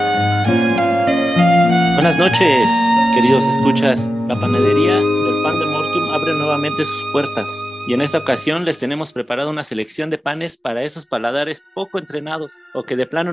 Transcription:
0.00 0.15 G#2 medium
0.00 0.43 G#3 medium
0.00 0.47 C4 medium
0.00 0.46 D#4 soft
0.00 0.41 C5 medium
0.00 0.46 F#5 medium
0.16 0.45 G#2 medium
0.46 2.27 A#2 medium
0.46 0.75 A#3 medium
0.46 1.07 C#4 soft
0.46 1.97 F4 soft
0.46 2.33 C5 medium
0.46 0.79 G#5 medium
0.75 1.65 A#3 soft
0.75 1.09 F5 medium
1.07 2.27 C#4 soft
1.07 1.40 D#5 medium
1.36 2.26 F3 medium
1.36 1.69 F5 medium
1.67 2.26 A#3 soft
1.72 2.03 F#5 medium
1.98 2.27 F4 soft
1.98 2.34 G#5 medium
2.30 3.62 A#2 medium
2.30 3.65 A#5 medium
2.62 4.31 A#3 medium
2.96 4.32 C#4 soft
3.28 3.64 C#3 soft
3.63 3.97 C3 soft
3.97 4.35 A#2 soft
4.35 8.38 G#2 soft
4.35 8.34 D#6 medium
4.45 8.48 G#3 soft
4.55 8.58 C4 soft
4.64 5.47 D#4 soft
4.75 5.52 C5 soft
5.47 9.50 D#5 soft
5.53 9.56 G#5 soft

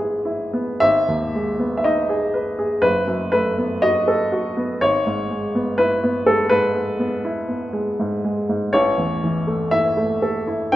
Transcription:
0.00 0.78 G#1 soft
0.00 0.85 G#2 soft
0.00 0.84 G#3 soft
0.00 0.53 B3 soft
0.00 0.14 E4 soft
0.00 0.43 G#4 soft
0.00 0.82 B4 medium
0.25 0.71 E4 soft
0.53 0.82 B3 soft
0.80 2.80 G#1 soft
0.80 1.76 E5 medium
1.08 1.50 D#2 soft
1.35 1.75 G#3 soft
1.59 2.00 B3 soft
1.77 1.85 E5 medium
1.84 2.25 D#4 soft
1.84 2.83 D#5 medium
2.09 2.49 G#4 soft
2.34 2.74 B4 soft
2.59 2.84 G#4 soft
2.82 4.76 F#1 soft
2.82 3.30 B4 medium
3.08 3.47 F#2 soft
3.32 3.72 A3 soft
3.32 3.82 B4 medium
3.58 3.97 B3 soft
3.82 4.22 F#4 soft
3.82 4.80 D#5 medium
4.08 4.47 A4 soft
4.32 4.71 F#4 soft
4.57 4.81 B3 soft
4.81 8.68 G#1 soft
4.81 5.78 C#5 medium
5.07 5.45 G#2 soft
5.30 5.69 G#3 soft
5.55 5.93 B3 soft
5.78 6.17 E4 soft
5.78 6.26 B4 medium
6.04 6.41 B3 soft
6.26 6.65 G#3 soft
6.26 6.50 A4 medium
6.49 6.89 G#2 soft
6.49 8.72 B4 medium
6.75 7.13 G#3 soft
6.99 7.38 B3 soft
7.25 7.63 E4 soft
7.49 7.88 B3 soft
7.73 8.13 G#3 soft
7.99 8.38 G#2 soft
8.24 8.63 G#3 soft
8.49 8.73 G#2 soft
8.73 10.69 A1 medium
8.73 9.71 C#5 medium
8.98 9.37 E2 soft
9.24 9.62 E3 soft
9.47 9.86 A3 soft
9.71 10.12 E4 soft
9.71 10.73 E5 medium
9.97 10.37 A3 soft
10.22 10.63 A4 soft
10.47 10.73 E4 soft
10.72 10.75 G5 medium

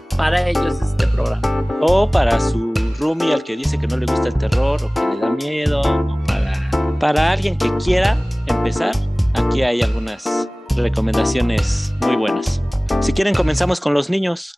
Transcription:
0.10 0.78 F1 loud
0.10 closed hi-hat medium
0.37 closed hi-hat medium
0.55 0.70 C4 medium
0.55 0.70 D4 medium
0.55 0.71 G4 medium
0.55 0.71 A4 loud
0.55 closed hi-hat medium
0.82 0.99 G1 medium
0.99 1.42 A1 medium
0.99 kick loud
0.99 cross-stick loud
0.99 closed hi-hat medium
1.26 closed hi-hat medium
1.43 1.68 G1 medium
1.43 1.59 C4 medium
1.43 1.59 D4 medium
1.43 1.59 G4 medium
1.43 1.59 A4 loud
1.43 closed hi-hat medium
1.69 1.80 C4 medium
1.69 1.80 D4 medium
1.69 1.80 G4 medium
1.69 1.80 A4 medium
1.88 2.30 F1 loud
1.88 closed hi-hat medium
2.13 kick medium
2.13 closed hi-hat medium
2.31 2.57 A1 medium
2.31 2.47 C4 medium
2.31 2.47 D4 medium
2.31 2.47 G4 medium
2.31 2.47 A4 loud
2.31 closed hi-hat medium
2.76 kick loud
2.76 cross-stick loud
2.76 closed hi-hat medium
3.02 closed hi-hat medium
3.20 3.35 C4 medium
3.20 3.35 D4 medium
3.20 3.35 G4 medium
3.20 3.35 A4 loud
3.20 closed hi-hat medium
3.64 4.31 D2 loud
3.64 closed hi-hat medium
3.90 closed hi-hat medium
4.08 4.23 C4 loud
4.08 4.23 E4 medium
4.08 4.23 F4 medium
4.08 4.24 A4 loud
4.08 closed hi-hat medium
4.35 4.52 C2 medium
4.52 4.95 A1 medium
4.52 kick loud
4.52 cross-stick loud
4.52 closed hi-hat medium
4.79 closed hi-hat medium
4.96 5.11 C4 loud
4.96 5.11 E4 medium
4.96 5.12 F4 loud
4.96 5.12 A4 loud
4.96 closed hi-hat medium
5.22 5.33 C4 medium
5.22 5.33 E4 medium
5.22 5.33 F4 medium
5.22 5.33 A4 medium
5.41 closed hi-hat medium
5.66 5.84 A#1 medium
5.66 kick medium
5.66 closed hi-hat medium
5.83 6.27 D2 medium
5.83 6.00 C4 loud
5.83 6.00 E4 medium
5.83 6.00 F4 medium
5.83 6.00 A4 loud
5.83 closed hi-hat medium
6.28 6.71 C2 loud
6.28 kick loud
6.28 cross-stick loud
6.28 closed hi-hat medium
6.54 closed hi-hat soft
6.73 6.98 D2 medium
6.73 6.88 C4 medium
6.73 6.88 E4 medium
6.73 6.88 F4 medium
6.73 6.88 A4 loud
6.73 closed hi-hat medium
7.16 7.84 G1 loud
7.16 closed hi-hat medium
7.42 closed hi-hat soft
7.60 7.76 A#3 loud
7.60 7.76 D4 medium
7.60 7.76 F4 medium
7.60 7.76 A4 loud
7.60 closed hi-hat medium
7.88 8.05 A1 medium
8.05 8.47 A#1 medium
8.05 kick loud
8.05 cross-stick loud
8.05 closed hi-hat medium
8.31 closed hi-hat medium
8.49 8.74 A1 loud
8.49 8.64 A#3 loud
8.49 8.65 D4 medium
8.49 8.65 F4 medium
8.49 8.65 A4 loud
8.49 closed hi-hat medium
8.75 8.86 A#3 medium
8.75 8.86 D4 medium
8.75 8.86 F4 medium
8.75 8.86 A4 medium
8.93 9.36 G1 loud
8.93 closed hi-hat loud
9.19 kick medium
9.19 closed hi-hat medium
9.36 9.62 A#1 medium
9.36 9.53 A#3 loud
9.36 9.53 D4 medium
9.36 9.53 F4 medium
9.36 9.53 A4 loud
9.36 closed hi-hat medium
9.81 kick loud
9.81 cross-stick loud
9.81 closed hi-hat medium
10.08 closed hi-hat medium
10.26 10.41 A#3 medium
10.26 10.41 D4 medium
10.26 10.41 F4 medium
10.26 10.41 A4 loud
10.26 closed hi-hat medium
10.70 11.37 C2 loud
10.70 closed hi-hat medium
10.96 closed hi-hat medium
11.14 11.29 A#3 medium
11.14 11.29 D4 medium
11.14 11.29 E4 medium
11.14 11.29 G4 loud
11.14 closed hi-hat medium
11.40 11.58 A#1 medium
11.40 closed hi-hat soft
11.58 12.00 G1 medium
11.58 kick loud
11.58 cross-stick loud
11.58 closed hi-hat medium
11.84 closed hi-hat medium
12.02 12.17 A#3 loud
12.02 12.17 D4 medium
12.02 12.17 E4 medium
12.02 12.17 G4 loud
12.02 closed hi-hat medium
12.28 12.38 A#3 medium
12.28 12.39 D4 medium
12.28 12.39 E4 medium
12.28 12.39 G4 medium
12.28 closed hi-hat soft
12.46 12.71 F1 loud
12.46 closed hi-hat loud
12.72 12.90 G1 medium
12.72 closed hi-hat medium
12.89 13.15 F1 medium
12.89 13.05 A3 medium
12.89 13.06 C4 medium
12.89 13.06 D4 medium
12.89 13.06 G4 loud
12.89 closed hi-hat medium
13.16 closed hi-hat soft
13.34 13.75 C2 loud
13.34 kick loud
13.34 cross-stick loud
13.34 closed hi-hat medium
13.60 closed hi-hat medium

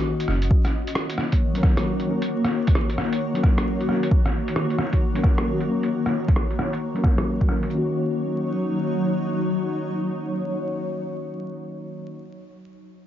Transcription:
0.00 0.25 D#3 medium
0.00 0.26 A#3 medium
0.00 0.26 C#4 medium
0.00 0.47 C#4 medium
0.00 0.27 F#4 medium
0.00 0.46 F#4 medium
0.00 0.47 D#5 medium
0.20 closed hi-hat soft
0.28 0.49 F#1 medium
0.28 cross-stick soft
0.42 closed hi-hat medium
0.51 7.68 D#3 medium
0.51 7.68 A#3 medium
0.51 7.68 F#4 medium
0.51 7.68 C#5 medium
0.51 kick loud
0.65 cross-stick soft
0.65 closed hi-hat soft
0.87 closed hi-hat medium
0.95 cross-stick medium
1.10 closed hi-hat soft
1.18 cross-stick medium
1.32 kick medium
1.32 closed hi-hat soft
1.53 1.74 F#3 medium
1.53 1.74 A#3 medium
1.53 1.75 C#4 medium
1.53 closed hi-hat soft
1.58 1.76 A#4 medium
1.63 kick loud
1.63 cross-stick soft
1.76 2.06 F#3 medium
1.76 2.06 A#3 medium
1.76 2.07 C#4 medium
1.76 2.07 A#4 medium
1.76 cross-stick loud
1.76 closed hi-hat medium
2.00 closed hi-hat soft
2.07 2.21 F#3 medium
2.07 2.22 A#3 medium
2.07 2.23 C#4 medium
2.07 2.23 A#4 medium
2.22 closed hi-hat soft
2.45 cross-stick soft
2.45 closed hi-hat soft
2.67 kick medium
2.67 closed hi-hat soft
2.75 cross-stick medium
2.90 closed hi-hat soft
2.98 cross-stick medium
3.13 closed hi-hat soft
3.34 3.54 F#3 medium
3.34 3.55 A#3 medium
3.34 3.55 C#4 medium
3.34 3.56 A#4 medium
3.34 closed hi-hat soft
3.43 kick medium
3.43 cross-stick soft
3.56 3.86 F#3 medium
3.56 3.86 A#3 medium
3.56 3.87 C#4 medium
3.56 cross-stick medium
3.56 closed hi-hat soft
3.60 3.88 A#4 medium
3.81 closed hi-hat soft
3.87 4.02 F#3 medium
3.87 4.02 A#3 medium
3.87 4.03 C#4 medium
3.87 cross-stick soft
3.91 4.04 A#4 medium
4.03 closed hi-hat soft
4.11 kick loud
4.26 cross-stick soft
4.26 closed hi-hat soft
4.48 closed hi-hat soft
4.56 cross-stick medium
4.70 closed hi-hat soft
4.78 cross-stick medium
4.93 kick medium
4.93 closed hi-hat soft
5.14 5.34 F#3 medium
5.14 5.35 A#3 medium
5.14 5.36 C#4 medium
5.14 closed hi-hat soft
5.18 5.36 A#4 medium
5.23 kick medium
5.23 cross-stick soft
5.37 5.66 F#3 medium
5.37 5.67 A#3 medium
5.37 5.67 C#4 medium
5.37 cross-stick medium
5.37 closed hi-hat soft
5.41 5.68 A#4 medium
5.60 closed hi-hat soft
5.67 5.82 F#3 medium
5.67 5.83 A#3 medium
5.67 5.83 C#4 medium
5.71 5.84 A#4 medium
5.83 closed hi-hat soft
6.06 cross-stick medium
6.06 closed hi-hat soft
6.28 kick medium
6.28 closed hi-hat medium
6.36 cross-stick medium
6.51 closed hi-hat soft
6.59 cross-stick medium
6.73 closed hi-hat medium
6.94 7.15 F#3 medium
6.94 7.15 A#3 medium
6.94 7.16 C#4 medium
6.94 closed hi-hat soft
6.98 7.17 A#4 medium
7.04 kick medium
7.04 cross-stick soft
7.17 7.46 F#3 medium
7.17 7.47 A#3 medium
7.17 7.48 C#4 medium
7.17 cross-stick medium
7.17 closed hi-hat medium
7.21 7.49 A#4 medium
7.41 kick medium
7.41 closed hi-hat soft
7.48 7.62 F#3 medium
7.48 7.63 A#3 medium
7.48 7.64 C#4 medium
7.48 7.64 A#4 medium
7.48 cross-stick soft
7.63 12.14 D#3 medium
7.63 closed hi-hat soft
7.70 12.08 F#3 medium
7.70 12.17 A#3 medium
7.70 12.08 D#4 medium
7.70 12.09 C#5 medium
7.74 12.22 C#4 medium
7.74 12.26 F#4 medium

